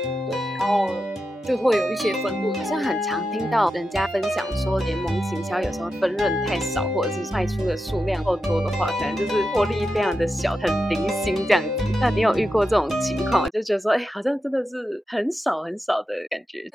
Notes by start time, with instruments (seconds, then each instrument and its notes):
Already playing: steel-string acoustic guitar F4 G#4 C5, bouzouki C5
0.03 steel-string acoustic guitar C3
0.30 steel-string acoustic guitar F4 G#4 C5, bouzouki B4
0.59 steel-string acoustic guitar G3, bouzouki B4
0.87 steel-string acoustic guitar D4 G4 B4
1.16 steel-string acoustic guitar D3
1.44 steel-string acoustic guitar D4 G4 B4
1.72 steel-string acoustic guitar C3, bouzouki D#5
2.00 steel-string acoustic guitar C4 D#4 G4, bouzouki D5
2.14 bouzouki C5
2.29 steel-string acoustic guitar G3
2.54 steel-string acoustic guitar C4 D#4 G4, bouzouki G#4
2.83 steel-string acoustic guitar G#3, bouzouki G#4
3.11 steel-string acoustic guitar D#4 G#4 C5
3.40 steel-string acoustic guitar D#3
3.67 steel-string acoustic guitar D#4 G#4 C5
3.95 upright bass F2, steel-string acoustic guitar F3, bouzouki F5
4.23 steel-string acoustic guitar F4 G#4 C5, bouzouki D#5
4.38 bouzouki D5
4.50 upright bass C2, steel-string acoustic guitar C3
4.79 steel-string acoustic guitar F4 G#4 C5, bouzouki B4
5.06 upright bass G2, steel-string acoustic guitar G3, bouzouki B4
5.35 steel-string acoustic guitar D4 G4 B4
5.63 upright bass D2, steel-string acoustic guitar D3
5.91 steel-string acoustic guitar D4 G4 B4
6.19 upright bass C2, steel-string acoustic guitar C3, bouzouki G#4
6.47 steel-string acoustic guitar C4 D#4 G4, bouzouki C5
6.55 bouzouki B4
6.61 bouzouki C5
6.75 upright bass G2, steel-string acoustic guitar G3
7.03 steel-string acoustic guitar C4 D#4 G4, bouzouki G4
7.31 upright bass G#1, steel-string acoustic guitar G#3
7.59 steel-string acoustic guitar G#3 D#4 C5
7.87 upright bass G#1, steel-string acoustic guitar D#3
8.15 steel-string acoustic guitar D#4 G#4 C5
8.43 upright bass G1, steel-string acoustic guitar G3, bouzouki D5
8.68 steel-string acoustic guitar D4 G4, bouzouki D5
8.73 steel-string acoustic guitar B4, bouzouki C5
8.88 bouzouki B4
8.99 upright bass D2, steel-string acoustic guitar D3
9.17 bouzouki C5
9.27 steel-string acoustic guitar D4 G4 B4, bouzouki B4
9.55 upright bass F1, steel-string acoustic guitar F3, bouzouki G#4
9.65 bouzouki G#4
9.72 bouzouki G#4
9.80 steel-string acoustic guitar F4 A4 C5, bouzouki G#4
9.88 bouzouki G#4
9.96 bouzouki G#4
10.03 bouzouki G#4
10.11 upright bass C2, steel-string acoustic guitar C3
10.38 steel-string acoustic guitar F4 A4 C5
10.67 upright bass G1, steel-string acoustic guitar G3, bouzouki D#5
10.95 steel-string acoustic guitar D4 G4 B4, bouzouki D5
11.09 bouzouki C5
11.23 upright bass D2, steel-string acoustic guitar D3
11.36 bouzouki D5
11.51 steel-string acoustic guitar D4 G4 B4, bouzouki C5
11.78 upright bass G#1, steel-string acoustic guitar G#3, bouzouki B4
11.86 bouzouki C5
11.94 bouzouki B4
12.06 steel-string acoustic guitar D#4 G#4 C5
12.34 upright bass B1, steel-string acoustic guitar D#3
12.62 steel-string acoustic guitar D#4 G#4 C5
12.90 upright bass C2, steel-string acoustic guitar C4, bouzouki D#5
13.17 steel-string acoustic guitar G4 C5 D#5, bouzouki D5
13.32 bouzouki C5
13.45 steel-string acoustic guitar G3